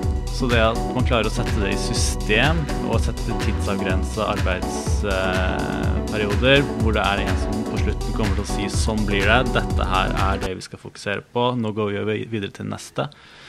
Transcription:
Already playing: tine electric piano G3 B3 D4 F#4, violin section B4 B5
0.03 analog synth bass E1, synth arpeggio sound G4, kick, closed hi-hat
0.16 closed hi-hat
0.27 synth arpeggio sound G4, closed hi-hat, open hi-hat
0.40 synth arpeggio sound B3, high conga
0.51 synth arpeggio sound B3, kick, snare, clap, closed hi-hat
0.65 closed hi-hat
0.75 analog synth bass E1, tine electric piano G3 B3 D4 F#4, closed hi-hat, open hi-hat
0.89 synth arpeggio sound E4
0.99 analog synth bass D1, synth arpeggio sound E4, kick, closed hi-hat
1.13 synth arpeggio sound B3, closed hi-hat, high conga
1.24 analog synth bass E1, synth arpeggio sound D4, closed hi-hat, open hi-hat
1.36 tine electric piano G3 B3 D4 F#4, synth arpeggio sound B3, closed hi-hat
1.47 synth arpeggio sound G4, kick, snare, clap, closed hi-hat
1.60 tine electric piano G3 B3 D4 F#4, closed hi-hat
1.72 analog synth bass E1, synth arpeggio sound G4, closed hi-hat, open hi-hat, high conga
1.85 synth arpeggio sound B3, closed hi-hat
1.96 analog synth bass E1, synth arpeggio sound B3, kick, closed hi-hat
2.20 closed hi-hat, open hi-hat
2.34 synth arpeggio sound E4, snare, high conga
2.44 synth arpeggio sound E4, kick, snare, clap, closed hi-hat
2.58 synth arpeggio sound B3, closed hi-hat
2.68 analog synth bass E1, tine electric piano G3 B3 D4 F#4, synth arpeggio sound D4, clap, closed hi-hat, open hi-hat
2.82 synth arpeggio sound B3
2.93 analog synth bass E1, synth arpeggio sound G4, kick, closed hi-hat
3.06 closed hi-hat, high conga
3.17 analog synth bass E1, synth arpeggio sound G4, snare, closed hi-hat, open hi-hat
3.30 analog synth bass D1, tine electric piano G3 B3 D4 F#4, synth arpeggio sound B3, snare, closed hi-hat
3.41 synth arpeggio sound B3, kick, snare, clap, closed hi-hat
3.55 analog synth bass E2, low conga
3.65 closed hi-hat, open hi-hat, high conga
3.78 tine electric piano A3 C#4 D4 F#4, synth arpeggio sound E4, snare, closed hi-hat
3.90 analog synth bass B1, synth arpeggio sound A3, kick, closed hi-hat
4.03 closed hi-hat
4.14 closed hi-hat, open hi-hat
4.27 synth arpeggio sound D4, high conga
4.38 synth arpeggio sound D4, kick, snare, clap, closed hi-hat
4.51 synth arpeggio sound A3, closed hi-hat
4.62 analog synth bass B1, tine electric piano A3 C#4 D4 F#4, synth arpeggio sound B3, closed hi-hat, open hi-hat
4.76 synth arpeggio sound A3
4.86 analog synth bass A1, synth arpeggio sound A4, kick, closed hi-hat
5.00 closed hi-hat, high conga
5.11 analog synth bass B1, synth arpeggio sound A4, closed hi-hat, open hi-hat
5.23 tine electric piano A3 C#4 D4 F#4, synth arpeggio sound A3, closed hi-hat
5.35 synth arpeggio sound A3, kick, snare, clap, closed hi-hat
5.47 tine electric piano A3 C#4 D4 F#4, closed hi-hat
5.59 analog synth bass B1, closed hi-hat, open hi-hat, high conga
5.72 synth arpeggio sound D4, closed hi-hat
5.83 analog synth bass B1, synth arpeggio sound D4, kick, closed hi-hat
5.96 synth arpeggio sound A3
6.07 synth arpeggio sound B3, closed hi-hat, open hi-hat
6.21 synth arpeggio sound A3, snare, high conga
6.31 synth arpeggio sound A4, kick, snare, clap, closed hi-hat
6.45 closed hi-hat
6.55 analog synth bass B1, tine electric piano A3 C#4 D4 F#4, synth arpeggio sound A4, clap, closed hi-hat, open hi-hat
6.69 synth arpeggio sound A3
6.80 analog synth bass B1, synth arpeggio sound A3, kick, closed hi-hat
6.93 closed hi-hat, high conga
7.04 analog synth bass B1, snare, closed hi-hat, open hi-hat
7.17 analog synth bass A1, tine electric piano A3 C#4 D4 F#4, synth arpeggio sound D4, snare, closed hi-hat
7.28 synth arpeggio sound D4, kick, snare, clap, closed hi-hat
7.42 analog synth bass F#1, synth arpeggio sound A3
7.52 synth arpeggio sound B3, closed hi-hat, open hi-hat, high conga
7.66 tine electric piano G3 B3 D4 F#4, synth arpeggio sound A3, snare, closed hi-hat
7.77 analog synth bass E1, synth arpeggio sound G4, kick, closed hi-hat
7.90 closed hi-hat
8.01 synth arpeggio sound G4, closed hi-hat, open hi-hat
8.14 synth arpeggio sound B3, high conga
8.25 synth arpeggio sound B3, kick, snare, clap, closed hi-hat
8.38 closed hi-hat
8.49 analog synth bass E1, tine electric piano G3 B3 D4 F#4, closed hi-hat, open hi-hat
8.63 synth arpeggio sound E4
8.73 analog synth bass D1, synth arpeggio sound E4, kick, closed hi-hat
8.87 synth arpeggio sound B3, closed hi-hat, high conga
8.98 analog synth bass E1, synth arpeggio sound D4, closed hi-hat, open hi-hat
9.11 tine electric piano G3 B3 D4 F#4, synth arpeggio sound B3, closed hi-hat
9.21 synth arpeggio sound G4, kick, snare, clap, closed hi-hat
9.34 tine electric piano G3 B3 D4 F#4, closed hi-hat
9.46 analog synth bass E1, synth arpeggio sound G4, closed hi-hat, open hi-hat, high conga
9.59 synth arpeggio sound B3, closed hi-hat
9.70 analog synth bass E1, synth arpeggio sound B3, kick, closed hi-hat
9.84 closed hi-hat
9.94 closed hi-hat, open hi-hat
10.07 synth arpeggio sound E4, snare, closed hi-hat, high conga
10.18 synth arpeggio sound E4, kick, snare, clap, closed hi-hat
10.32 synth arpeggio sound B3, closed hi-hat
10.42 analog synth bass E1, tine electric piano G3 B3 D4 F#4, synth arpeggio sound D4, snare, clap, closed hi-hat, open hi-hat

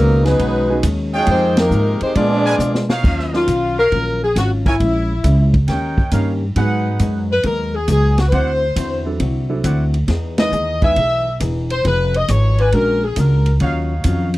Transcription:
Already playing: upright bass C#2, hollow-body jazz guitar B2 D#3 G#3 C#4, saxophone section F#3 B3 D#4 A#4, trombone section A#3
0.24 grand piano F#3 B3 C#4 D#4 G#4, trombone section F#3 G#3 B3, saxophone section G#3 D#4 F#4 B4, snare, ride
0.39 upright bass B1, hollow-body jazz guitar B2 D#3 G#3 C#4, kick, ride
0.69 grand piano F#3 B3 C#4 D#4 G#4
0.83 upright bass D#2, hollow-body jazz guitar B2 D#3 G#3 C#4, kick, hi-hat pedal, ride
1.13 trombone section F#3 G#3 C#4, saxophone section G#3 D#4 F#4 C#5, trumpet section F4 G#4 D#5 G5
1.26 upright bass F2, trombone section D#3 G#3 C4, hollow-body jazz guitar F3 G#3 D#4, kick, ride
1.31 saxophone section G#3 D#4 G4 C5, hollow-body jazz guitar G4
1.57 trombone section C3 D#3 A#3, saxophone section G#3 D#4 G4 A#4, snare, ride
1.71 upright bass G#2, hollow-body jazz guitar F3 G#3 D#4 G4, hi-hat pedal
2.01 trombone section D#3 G#3 C4, saxophone section G#3 D#4 G4 C5, muted upright bass stroke, ride
2.15 hollow-body jazz guitar A#2 G#3 B3 D4, upright bass A#2, trombone section F3 G#3 D4, grand piano G#3 B3 D4 F4 A#4, saxophone section B3 F4 G#4 D5, kick, ride
2.46 trumpet section D4 A#4 B4 G#5
2.58 hollow-body jazz guitar A#2 G#3 B3 D4, upright bass B2, hi-hat pedal
2.75 snare
2.89 trumpet section D#4 F#4 C#5 F5, snare
3.03 upright bass D#2, hollow-body jazz guitar D#3 F#3 C#4 F4, kick, crash
3.19 snare
3.33 grand piano F#3 C#4 D#4 F4 A#4, saxophone section F4, snare
3.47 upright bass B1, hollow-body jazz guitar D#3 F#3 C#4 F4, kick, hi-hat pedal, ride
3.78 trumpet section D#4 F#4 C#5 F5, saxophone section A#4
3.91 upright bass A#1, hollow-body jazz guitar D#3 F#3 C#4 F4, kick, ride
4.24 saxophone section G#4
4.36 upright bass G#1, hollow-body jazz guitar D#3 F#3 C#4 F4, saxophone section F#4, kick, snare, hi-hat pedal, ride
4.66 trumpet section E4 A#4 C#5 G#5, saxophone section E4, kick, ride
4.80 upright bass A#1, hollow-body jazz guitar A#2 G#3 C#4 E4, kick, ride
5.24 upright bass C#2, hollow-body jazz guitar A#2 G#3 C#4 E4, kick, hi-hat pedal, ride
5.54 kick, ride
5.68 upright bass D#2, hollow-body jazz guitar D#3 A#3 C#4 G4, trumpet section D#4 A#4 C#5 G5, kick, snare, ride
5.98 kick
6.11 upright bass G2, hollow-body jazz guitar D#3 A#3 C#4 G4, grand piano G3 A#3 C#4 D#4 A#4, trumpet section D#4 A#4 C#5 F5, kick, hi-hat pedal, ride
6.56 upright bass G#2, hollow-body jazz guitar G#2 F#3 B3 D#4, grand piano F#3 G#3 B3 D#4 G#4, trumpet section D#4 G#4 B4 F#5, kick, ride
6.99 upright bass F#2, hollow-body jazz guitar G#2 F#3 B3 D#4, kick, hi-hat pedal, ride
7.32 saxophone section B4
7.43 upright bass D#2, hollow-body jazz guitar G#2 F#3 B3 D#4, saxophone section A#4, kick, ride
7.75 saxophone section G#4
7.88 upright bass C#2, hollow-body jazz guitar G#2 F#3 B3 D#4, saxophone section G#4, kick, hi-hat pedal, ride
8.18 saxophone section F#4, snare, ride
8.28 trumpet section E4 C5 D5 F#5, saxophone section B4, ride
8.32 upright bass D2, hollow-body jazz guitar D3 C4 E4 F#4, saxophone section C5, kick
8.76 upright bass E2, hollow-body jazz guitar D3 C4 E4 F#4, kick, hi-hat pedal, ride
9.06 grand piano F#3 C4 D4 E4 A4
9.20 upright bass C2, hollow-body jazz guitar D3 C4 E4 F#4, kick, ride
9.49 grand piano F#3 C4 D4 E4 A4
9.64 upright bass D2, hollow-body jazz guitar D3 C4 E4 F#4, trumpet section E4 C5 D5 F#5, kick, hi-hat pedal, ride
9.94 ride
10.08 upright bass E2, hollow-body jazz guitar E3 B3 D#4 G#4, kick, snare, ride
10.38 grand piano G#3 B3 D#4 E4 B4, saxophone section D#5, snare, ride
10.52 upright bass D#2, hollow-body jazz guitar E3 B3 D#4 G#4, hi-hat pedal
10.82 grand piano G#3 B3 D#4 E4 B4, trumpet section E4 B4 D#5 G#5, saxophone section E5, kick, ride
10.96 upright bass B1, hollow-body jazz guitar E3 B3 D#4 G#4, kick, ride
11.40 upright bass E1, hollow-body jazz guitar E3 B3 D#4 G#4, kick, hi-hat pedal, ride
11.70 saxophone section C5, ride
11.84 upright bass F1, hollow-body jazz guitar F3 B3 D#4 G#4, saxophone section B4, kick, ride
12.14 saxophone section D#5, ride
12.28 upright bass G#1, hollow-body jazz guitar F3 B3 D#4 G#4, saxophone section C#5, kick, hi-hat pedal, ride
12.58 trumpet section F#4 A#4 D5 G#5, saxophone section B4, ride
12.72 upright bass A#1, hollow-body jazz guitar A#2 G#3 D4 F#4, grand piano G#3 C#4 D4 F#4 A#4, saxophone section A#4, kick, ride
13.05 saxophone section G#4
13.16 upright bass C#2, hollow-body jazz guitar A#2 G#3 D4 F#4, saxophone section A#4, kick, hi-hat pedal, ride
13.46 ride
13.60 upright bass D#2, hollow-body jazz guitar D#3 F#3 C#4 F4, trumpet section D#4 F#4 C#5 F5, kick, ride
14.04 upright bass F2, hollow-body jazz guitar D#3 F#3 C#4 F4, kick, hi-hat pedal, ride
14.34 ride

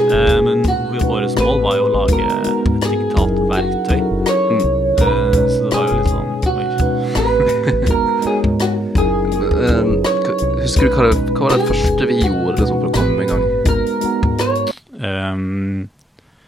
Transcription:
Already playing: tine electric piano B2 G#3 C#4 D#4 F#4 B4, clean electric guitar G#4
0.09 closed hi-hat
0.13 fingered electric bass F#1
0.27 kick, closed hi-hat
0.64 kick, closed hi-hat
0.68 clean electric guitar F#4
0.99 tine electric piano B2 G#3 C#4 D#4, kick, closed hi-hat
1.04 tine electric piano B4
1.34 fingered electric bass A1, tine electric piano A2 A3 C4 G4, cross-stick, closed hi-hat
1.39 tine electric piano B4, clean electric guitar B4
1.71 closed hi-hat
1.94 fingered electric bass A1
2.06 fingered electric bass G#1, tine electric piano G#3 D#4 F#4 A#4, kick, closed hi-hat
2.12 tine electric piano B3, clean electric guitar A#4
2.29 closed hi-hat
2.43 tine electric piano G#3 D#4 F#4 A#4, muted fingered electric bass stroke, closed hi-hat
2.48 tine electric piano B3
2.66 fingered electric bass G#2, kick
2.81 cross-stick, closed hi-hat
2.85 clean electric guitar G#4
3.16 fingered electric bass F#1, tine electric piano F#3 C#4 D#4 E4 G#4, kick, closed hi-hat
3.21 tine electric piano A#4
3.53 closed hi-hat
3.57 clean electric guitar F#4
3.88 tine electric piano F#3 C#4 D#4 E4, muted fingered electric bass stroke, kick, closed hi-hat
3.93 tine electric piano G#4 A4
4.00 tine electric piano A#4
4.11 fingered electric bass F#1
4.26 clean electric guitar C#5, cross-stick, closed hi-hat
4.59 closed hi-hat
4.64 fingered electric bass C2
4.97 fingered electric bass B1, tine electric piano B2 G#3 C#4 D#4, kick, closed hi-hat
5.01 clean electric guitar B4, tine electric piano B4
5.32 tine electric piano B2 G#3 C#4 D#4, kick, closed hi-hat
5.38 tine electric piano C#5
5.71 clean electric guitar G#4, muted fingered electric bass stroke, cross-stick, closed hi-hat
5.87 closed hi-hat
5.92 fingered electric bass F#1
6.06 kick, closed hi-hat
6.42 kick, closed hi-hat
6.46 clean electric guitar F#4
6.77 tine electric piano B2 G#3 C#4 D#4, kick, closed hi-hat
6.82 tine electric piano B4
7.13 fingered electric bass A1, tine electric piano A2 A3 C4 G4, clean electric guitar B4, cross-stick, closed hi-hat
7.19 tine electric piano A#4
7.25 tine electric piano B4
7.49 closed hi-hat
7.73 fingered electric bass A1
7.86 fingered electric bass G#1, tine electric piano G#3 D#4 F#4 A#4, kick, closed hi-hat
7.91 tine electric piano B3, clean electric guitar A#4
8.22 tine electric piano G#3 D#4 F#4, muted fingered electric bass stroke, closed hi-hat
8.26 clean electric guitar G#4, tine electric piano A#4 C#5
8.44 fingered electric bass G#2, kick
8.59 clean electric guitar F#4, cross-stick, closed hi-hat
8.95 fingered electric bass F#1, tine electric piano F#3 C#4 D#4 E4, clean electric guitar G#4, kick, closed hi-hat
8.99 tine electric piano G#4 A#4
9.32 closed hi-hat
9.51 kick
9.67 tine electric piano F#3 C#4 D#4 E4, muted fingered electric bass stroke, kick, closed hi-hat
9.71 tine electric piano G#4 B4
9.78 tine electric piano C#5
9.90 fingered electric bass F#1
10.04 clean electric guitar C#5, cross-stick, closed hi-hat
10.38 fingered electric bass C2, closed hi-hat
10.76 fingered electric bass B1, tine electric piano B2 G#3 C#4, clean electric guitar B4, kick, closed hi-hat
10.80 tine electric piano D#4 B4
11.12 tine electric piano B2 G#3 C#4, kick, closed hi-hat
11.16 tine electric piano D#4 B4
11.49 clean electric guitar G#4, muted fingered electric bass stroke, cross-stick, closed hi-hat
11.66 fingered electric bass F#1, closed hi-hat
11.84 kick, closed hi-hat
12.21 clean electric guitar F#4, kick, closed hi-hat
12.56 tine electric piano B2 G#3 C#4 D#4, kick, closed hi-hat
12.61 tine electric piano B4
12.92 fingered electric bass A1, tine electric piano A2 A3 B3 G4, cross-stick, closed hi-hat
12.97 clean electric guitar B4, tine electric piano B4
13.01 tine electric piano C4
13.15 muted fingered electric bass stroke
13.28 closed hi-hat
13.32 fingered electric bass G1
13.64 fingered electric bass G#1, tine electric piano G#3 D#4 F#4 A#4, kick, closed hi-hat
13.69 tine electric piano B3, clean electric guitar A#4
13.86 closed hi-hat
14.01 tine electric piano G#3 D#4 F#4 A#4, muted fingered electric bass stroke, closed hi-hat
14.05 tine electric piano B3
14.23 fingered electric bass G#2, kick
14.38 clean electric guitar C#5, cross-stick, closed hi-hat
14.55 closed hi-hat

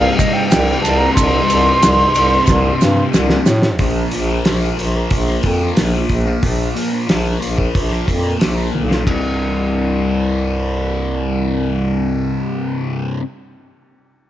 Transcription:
Already playing: distorted electric guitar C2 G2 C3, flute F5
0.18 flute D#5, kick, ride, maracas
0.33 flute G5
0.49 distorted electric guitar C2 G2, bass clarinet C2, flute G5, snare, ride, maracas
0.54 distorted electric guitar C3
0.82 distorted electric guitar C2 G2 C3, bass clarinet C2, flute A5, ride, maracas
0.98 flute A#5
1.14 bass clarinet C2, flute C6, kick, ride, maracas
1.49 bass clarinet C2, ride, maracas
1.82 bass clarinet C2, snare, ride, maracas
2.14 bass clarinet C2, ride, maracas
2.47 bass clarinet C2, kick, snare, maracas
2.80 bass clarinet G2, snare, maracas
3.14 distorted electric guitar C2 G2 C3, bass clarinet C2, snare, maracas
3.30 snare
3.46 bass clarinet A2, snare, maracas
3.62 snare
3.79 bass clarinet A#1, distorted electric guitar A#2 F3 A#3, kick, open hi-hat
4.11 bass clarinet A#1, distorted electric guitar A#2 F3, open hi-hat
4.16 distorted electric guitar A#3
4.30 distorted electric guitar F3 A#3
4.45 bass clarinet A#1, distorted electric guitar A#2 F3 A#3, snare, open hi-hat
4.78 bass clarinet A#1, distorted electric guitar A#2 F3 A#3, open hi-hat
4.95 distorted electric guitar F3 A#3
5.11 bass clarinet A#1, kick, open hi-hat
5.28 distorted electric guitar F3 A#3
5.43 bass clarinet F2, distorted electric guitar A#2 F3, kick, open hi-hat
5.47 distorted electric guitar A#3
5.61 distorted electric guitar F3 A#3
5.77 bass clarinet A#1, distorted electric guitar A#2 F3 A#3, snare, open hi-hat
5.93 distorted electric guitar F3 A#3
6.09 bass clarinet A#1, kick, open hi-hat
6.26 distorted electric guitar F3 A#3
6.42 bass clarinet A#1, distorted electric guitar A#2 F3 A#3, kick, open hi-hat
6.75 distorted electric guitar A#2 F3 A#3, open hi-hat
6.92 distorted electric guitar F3 A#3
7.07 bass clarinet A#1, distorted electric guitar A#2 F3 A#3, snare, open hi-hat
7.39 bass clarinet A#1, distorted electric guitar A#2 F3 A#3, open hi-hat
7.56 distorted electric guitar F3 A#3, kick
7.75 bass clarinet A#1, kick, open hi-hat
7.89 distorted electric guitar F3 A#3
8.06 bass clarinet F2, distorted electric guitar A#2 F3 A#3, kick, open hi-hat
8.21 distorted electric guitar F3 A#3
8.38 distorted electric guitar A#2 F3 A#3, open hi-hat
8.42 bass clarinet A#1, snare
8.54 distorted electric guitar F3 A#3
8.75 bass clarinet B1, high tom
8.88 distorted electric guitar F3 A#3, snare
9.04 distorted electric guitar C2 G2 C3, bass clarinet C2, kick, ride bell

